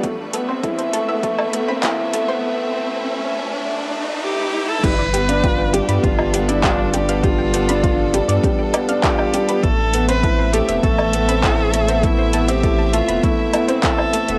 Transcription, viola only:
X:1
M:4/4
L:1/16
Q:1/4=100
K:Gmix
V:1 name="Viola"
z16 | z12 G3 A | B6 G2 F3 E D2 G2 | F6 z6 G4 |
A3 B3 G2 A8 | E3 G3 F2 E4 A4 |]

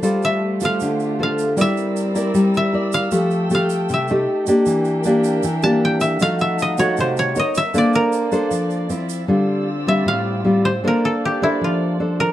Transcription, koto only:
X:1
M:4/4
L:1/8
Q:1/4=156
K:Dm
V:1 name="Koto"
z e2 f3 f2 | e2 z3 e2 f- | f2 f2 e2 z2 | z4 z a g e |
f e _e ^c =c ^c ^d =e | d B z6 | z3 e f3 c | B A G E F z2 B |]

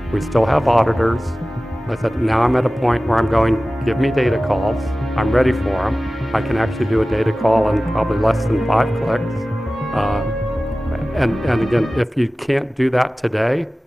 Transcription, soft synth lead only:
X:1
M:4/4
L:1/8
Q:1/4=100
K:Dblyd
V:1 name="Soft synth lead"
z8 | d4 f2 e2 | d4 z4 | c4 B2 c2 |
d6 z2 |]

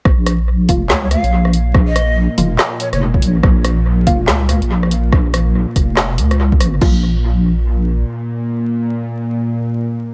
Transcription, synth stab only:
X:1
M:4/4
L:1/16
Q:"Swing 16ths" 1/4=142
K:Bbm
V:1 name="Synth stab"
z6 [F,B,F]2 z8 | z6 [F,B,F] z8 z | z6 [F,B,F]2 z8 | z16 |
[F,B,F]16- | [F,B,F]16 |]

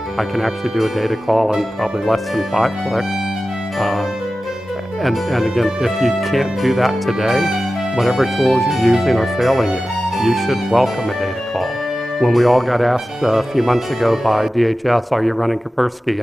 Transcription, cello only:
X:1
M:6/8
L:1/8
Q:3/8=83
K:G
V:1 name="Cello" clef=bass
G,,3 B,,3 | G,,6- | G,,6 | F,,6 |
G,,6 | [K:D] G,,3 G,,3 | F,,3 F,,3 | G,,3 A,,3 |
D,3 A,,3 | D, C, B,, A,, C, B,, |]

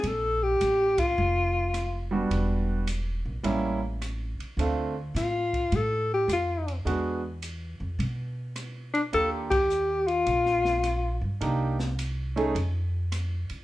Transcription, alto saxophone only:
X:1
M:4/4
L:1/16
Q:"Swing" 1/4=105
K:Bb
V:1 name="Alto saxophone"
A2 G4 F8 z2 | z16 | z4 F4 A2 G2 F3 z | z12 z2 D2 |
A2 G4 F8 z2 | z16 |]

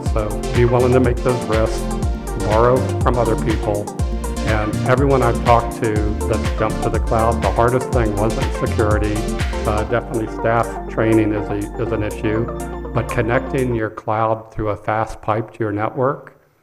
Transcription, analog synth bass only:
X:1
M:4/4
L:1/16
Q:1/4=122
K:Gm
V:1 name="Analog synth bass" clef=bass
F,,,3 F,,, z2 F,,3 F,,, z3 F,,,3 | G,,,3 G,,, z2 G,,3 G,,,3 z G,,, z2 | B,,,3 B,,, z2 B,,3 B,,,3 z B,,, z2 | D,,3 D,, z2 D,,,3 D,,3 z D,, z2 |
F,,,3 F,,, z2 F,,3 F,,,3 z C,,3 | G,,,16 | B,,,16 |]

